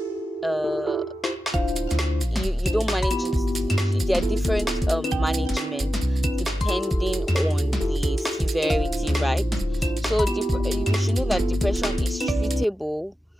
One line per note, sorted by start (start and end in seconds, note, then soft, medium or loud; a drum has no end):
0.00 0.62 E4 medium
0.00 0.62 F4 medium
0.00 0.62 G4 medium
0.00 0.62 A4 loud
0.64 0.79 E4 medium
0.64 0.79 F4 medium
0.64 0.79 G4 medium
0.64 0.79 A4 medium
0.87 1.01 E4 loud
0.87 1.01 F4 medium
0.87 1.01 G4 loud
0.87 1.01 A4 loud
1.24 1.31 E4 medium
1.24 1.31 F4 medium
1.24 1.31 G4 medium
1.24 1.31 C5 loud
1.24 snare medium
1.46 snare loud
1.54 1.87 D1 medium
1.54 2.21 D4 loud
1.54 2.21 E4 medium
1.54 2.21 F4 medium
1.54 2.21 C5 loud
1.54 1.74 F5 loud
1.54 kick loud
1.54 maracas soft
1.68 maracas soft
1.76 closed hi-hat loud
1.76 maracas medium
1.90 2.22 D2 medium
1.90 snare soft
1.90 closed hi-hat medium
1.90 maracas soft
1.99 snare loud
1.99 closed hi-hat soft
1.99 maracas soft
2.21 2.41 A1 medium
2.21 closed hi-hat medium
2.21 maracas medium
2.36 snare medium
2.36 closed hi-hat medium
2.36 maracas soft
2.43 2.67 D1 medium
2.43 maracas medium
2.59 maracas soft
2.66 3.04 A1 medium
2.66 2.80 D4 medium
2.66 2.80 E4 medium
2.66 2.80 F4 medium
2.66 2.80 C5 medium
2.66 kick loud
2.66 closed hi-hat loud
2.66 claves medium
2.66 maracas loud
2.80 closed hi-hat medium
2.80 maracas soft
2.88 snare loud
2.88 maracas medium
3.02 3.09 D1 medium
3.02 3.20 B5 loud
3.02 kick loud
3.02 closed hi-hat medium
3.02 maracas soft
3.10 4.21 B3 medium
3.10 4.21 E4 medium
3.10 4.21 F4 medium
3.10 4.21 G4 loud
3.10 closed hi-hat medium
3.10 claves medium
3.10 maracas medium
3.25 closed hi-hat medium
3.25 maracas soft
3.33 3.66 G1 loud
3.33 kick loud
3.33 maracas medium
3.47 maracas soft
3.55 closed hi-hat loud
3.55 maracas loud
3.70 4.01 G2 medium
3.70 snare soft
3.70 closed hi-hat medium
3.70 claves medium
3.70 maracas soft
3.78 snare loud
3.78 closed hi-hat soft
3.78 maracas medium
3.92 closed hi-hat soft
4.00 4.20 D1 medium
4.00 closed hi-hat loud
4.00 maracas medium
4.15 snare medium
4.15 closed hi-hat medium
4.15 maracas soft
4.22 4.46 G1 medium
4.22 4.37 B3 medium
4.22 4.37 E4 medium
4.22 4.37 F4 medium
4.22 4.37 A4 medium
4.22 maracas medium
4.37 maracas soft
4.45 4.83 D1 medium
4.45 5.01 B3 medium
4.45 5.01 E4 medium
4.45 5.01 F4 medium
4.45 5.01 A4 medium
4.45 kick loud
4.45 closed hi-hat loud
4.45 maracas loud
4.59 closed hi-hat medium
4.59 maracas soft
4.67 snare loud
4.67 maracas medium
4.82 4.88 G1 medium
4.82 kick loud
4.82 closed hi-hat medium
4.82 maracas soft
4.89 closed hi-hat medium
4.89 maracas loud
5.04 6.22 C4 medium
5.04 6.22 D4 medium
5.04 6.22 E4 medium
5.04 6.22 B4 medium
5.04 closed hi-hat medium
5.04 claves medium
5.04 maracas soft
5.11 5.45 C2 loud
5.11 5.32 G5 loud
5.11 kick loud
5.11 maracas medium
5.26 maracas soft
5.34 closed hi-hat loud
5.34 maracas loud
5.49 5.56 G1 medium
5.49 snare soft
5.49 closed hi-hat medium
5.49 maracas soft
5.57 snare loud
5.57 closed hi-hat soft
5.57 maracas medium
5.79 5.99 G1 medium
5.79 closed hi-hat medium
5.79 maracas medium
5.93 snare medium
5.93 closed hi-hat medium
5.93 maracas soft
6.01 6.25 C2 loud
6.01 maracas medium
6.16 maracas soft
6.23 6.62 G1 medium
6.23 6.39 C4 medium
6.23 6.39 D4 medium
6.23 6.39 E4 medium
6.23 6.39 B4 medium
6.23 kick loud
6.23 closed hi-hat loud
6.23 claves medium
6.23 maracas loud
6.38 closed hi-hat medium
6.38 maracas soft
6.46 snare loud
6.46 maracas medium
6.60 6.67 C2 medium
6.60 6.79 C6 medium
6.60 kick loud
6.60 closed hi-hat medium
6.60 maracas soft
6.69 7.79 E4 medium
6.69 7.79 F4 medium
6.69 7.79 G4 medium
6.69 7.79 A4 loud
6.69 closed hi-hat medium
6.69 claves medium
6.69 maracas loud
6.83 closed hi-hat medium
6.83 maracas soft
6.91 7.24 F1 loud
6.91 kick loud
6.91 maracas medium
7.06 maracas soft
7.13 closed hi-hat loud
7.13 maracas loud
7.28 7.60 F2 medium
7.28 snare soft
7.28 closed hi-hat medium
7.28 claves medium
7.28 maracas soft
7.36 snare loud
7.36 closed hi-hat soft
7.36 maracas medium
7.51 closed hi-hat soft
7.58 7.78 C2 medium
7.58 closed hi-hat medium
7.58 maracas medium
7.73 snare medium
7.73 closed hi-hat medium
7.73 maracas soft
7.81 8.04 F1 loud
7.81 7.95 E4 medium
7.81 7.95 F4 medium
7.81 7.95 G4 medium
7.81 7.95 A4 medium
7.81 maracas medium
7.95 maracas soft
8.03 8.15 C2 medium
8.03 8.59 E4 medium
8.03 8.59 F4 medium
8.03 8.59 G4 medium
8.03 8.59 A4 medium
8.03 kick loud
8.03 closed hi-hat loud
8.03 maracas loud
8.18 closed hi-hat medium
8.18 maracas soft
8.25 snare loud
8.25 maracas medium
8.40 8.46 F1 loud
8.40 kick loud
8.40 closed hi-hat medium
8.40 maracas soft
8.48 closed hi-hat medium
8.48 maracas loud
8.62 9.80 D4 medium
8.62 9.80 E4 medium
8.62 9.80 F4 medium
8.62 9.80 C5 medium
8.62 closed hi-hat medium
8.62 claves medium
8.62 maracas soft
8.70 9.03 D1 loud
8.70 8.90 F5 loud
8.70 kick loud
8.70 maracas medium
8.85 maracas soft
8.93 closed hi-hat loud
8.93 maracas medium
9.07 9.39 D2 medium
9.07 snare soft
9.07 closed hi-hat medium
9.07 maracas soft
9.14 snare loud
9.14 closed hi-hat soft
9.14 maracas medium
9.37 9.57 A1 medium
9.37 closed hi-hat medium
9.37 maracas medium
9.52 snare medium
9.52 closed hi-hat medium
9.52 maracas soft
9.59 9.83 D1 loud
9.59 maracas soft
9.74 maracas soft
9.82 10.20 A1 medium
9.82 9.97 D4 medium
9.82 9.97 E4 medium
9.82 9.97 F4 medium
9.82 9.97 C5 medium
9.82 kick loud
9.82 closed hi-hat loud
9.82 claves medium
9.82 maracas loud
9.97 closed hi-hat medium
9.97 maracas soft
10.04 snare loud
10.04 maracas medium
10.19 10.26 D1 medium
10.19 10.37 B5 medium
10.19 kick loud
10.19 closed hi-hat medium
10.19 maracas soft
10.27 11.37 B3 medium
10.27 11.37 E4 medium
10.27 11.37 F4 medium
10.27 11.37 G4 loud
10.27 closed hi-hat medium
10.27 claves medium
10.27 maracas loud
10.41 closed hi-hat medium
10.41 maracas soft
10.49 10.83 G1 medium
10.49 kick loud
10.49 maracas medium
10.64 maracas soft
10.71 closed hi-hat loud
10.71 maracas medium
10.86 11.18 G2 medium
10.86 snare soft
10.86 closed hi-hat medium
10.86 claves medium
10.86 maracas soft
10.94 snare loud
10.94 closed hi-hat soft
10.94 maracas medium
11.09 closed hi-hat soft
11.16 11.36 D1 medium
11.16 closed hi-hat medium
11.16 maracas medium
11.31 snare medium
11.31 closed hi-hat medium
11.31 maracas soft
11.39 11.63 G1 loud
11.39 11.53 B3 medium
11.39 11.53 E4 medium
11.39 11.53 F4 medium
11.39 11.53 A4 medium
11.39 maracas soft
11.53 maracas soft
11.61 11.99 D1 medium
11.61 12.17 B3 medium
11.61 12.17 E4 medium
11.61 12.17 F4 medium
11.61 12.17 A4 medium
11.61 kick loud
11.61 closed hi-hat loud
11.61 maracas medium
11.76 closed hi-hat medium
11.76 maracas soft
11.83 snare loud
11.83 maracas soft
11.98 12.05 G1 medium
11.98 kick loud
11.98 closed hi-hat medium
11.98 maracas soft
12.06 closed hi-hat medium
12.06 maracas loud
12.20 12.64 C4 medium
12.20 12.64 D4 medium
12.20 12.64 E4 medium
12.20 12.64 B4 medium
12.20 closed hi-hat medium
12.20 claves medium
12.20 maracas soft
12.28 12.62 C2 loud
12.28 12.48 D5 loud
12.28 kick loud
12.28 maracas soft
12.43 maracas soft
12.51 closed hi-hat loud
12.51 maracas medium